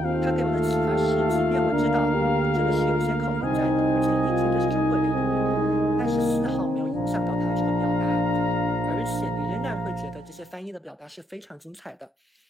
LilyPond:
<<
  \new Staff \with { instrumentName = "Trumpet" } { \time 4/4 \key bes \mixolydian \tempo 4 = 69 f''1 | aes''2.~ aes''8 r8 | bes''2.~ bes''8 r8 | }
  \new Staff \with { instrumentName = "Flugelhorn" } { \time 4/4 \key bes \mixolydian a'2 bes'2 | ees''2.~ ees''8 r8 | f''2.~ f''8 r8 | }
  \new Staff \with { instrumentName = "French horn" } { \time 4/4 \key bes \mixolydian f'4 g'8 f'8 d'8 g'8 f'8 r8 | ees'4 f'8 ees'8 c'8 ees'8 bes8 c'8 | d'2. r4 | }
  \new Staff \with { instrumentName = "Euphonium" } { \time 4/4 \key bes \mixolydian c'8 a4. bes4 aes8 bes8 | c'4. r8 aes4 ees4 | f2.~ f8 r8 | }
  \new Staff \with { instrumentName = "Tuba" } { \clef bass \time 4/4 \key bes \mixolydian ees,2 d,2 | c,2.~ c,8 r8 | bes,,2.~ bes,,8 r8 | }
>>